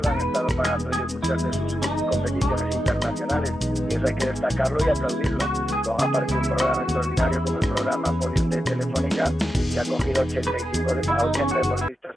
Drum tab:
CC |----------------|----------------|----------------|----------------|
HH |x-x-x-x-x-x-x-x-|x-x-x-x-x-x-x-x-|x-x-x-x-x-x-x-x-|x-x-x-x-x-x-x-x-|
SH |xxxxxxxxxxxxxxxx|xxxxxxxxxxxxxxxx|xxxxxxxxxxxxxxxx|xxxxxxxxxxxxxxxx|
SD |---rr-------r---|---rr-------r---|---rr-------r---|---rr-----r--o-o|
BD |o--o------------|o--o------------|o--o------------|o--o----o-------|

CC |x---------------|
HH |x-x-x-x-x-x-x-x-|
SH |xxxxxxxxxxxxxxxx|
SD |---rr-------r---|
BD |o--o------------|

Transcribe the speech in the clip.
lo han estado pagando ellos muchas de sus competiciones internacionales y eso hay que destacarlo y aplaudirlo. Luego ha aparecido un programa extraordinario como el programa Podium de Telefónica, que ha cogido 85 a 80 deportistas,